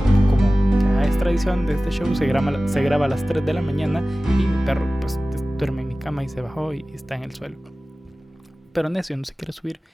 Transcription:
<<
  \new Staff \with { instrumentName = "Steel-string acoustic guitar" } { \time 6/8 \key c \major \tempo 4. = 50 <g, g'>8 g8 b8 e8 g'8 b8 | <g, g'>8 g8 b8 e8 g'8 b8 | <c e g e' g'>2.~ | <c e g e' g'>2. | }
  \new Staff \with { instrumentName = "Upright bass" } { \clef bass \time 6/8 \key c \major g,,2. | g,,2. | c,2.~ | c,2. | }
>>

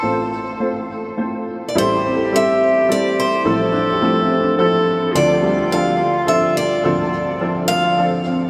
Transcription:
<<
  \new Staff \with { instrumentName = "Steel-string acoustic guitar" } { \time 3/4 \key a \minor \tempo 4 = 106 a'2~ a'8 r16. d''32 | c''4 e''4 d''8 c''8~ | c''2~ c''8 r8 | d''4 f''4 e''8 d''8~ |
d''4. f''4. | }
  \new Staff \with { instrumentName = "Clarinet" } { \time 3/4 \key a \minor r2. | g'2. | a'2 a'4 | f'2.~ |
f'2~ f'8 r8 | }
  \new Staff \with { instrumentName = "Felt piano" } { \time 3/4 \key a \minor r2. | e'16 g'16 <c' a'>2~ <c' a'>8~ | <c' a'>8 d'16 g'16 a16 c'16 d'4.~ | d'8 g2~ g8~ |
g4 r8 f4 c'8 | }
  \new Staff \with { instrumentName = "Upright piano" } { \time 3/4 \key a \minor <a c' f' c''>8. r16 <a c' f' c''>8. r16 <a c' f' c''>8. r16 | <g c' e' a'>8. r16 <g c' e' a'>8. r16 <g c' e' a'>8. r16 | <f c' e' a'>8. r16 <f c' e' a'>8. r16 <f c' e' a'>8. r16 | <f c' d' a'>8. r16 <f c' d' a'>8. r16 <f c' d' a'>8. r16 |
<f c' d' a'>8. r16 <f c' d' a'>8. r16 <f c' d' a'>8. r16 | }
  \new Staff \with { instrumentName = "Upright piano" } { \clef bass \time 3/4 \key a \minor <a,, a,>2. | <a,, a,>2. | <a,, a,>2. | <d, d>2. |
<d, d>2. | }
>>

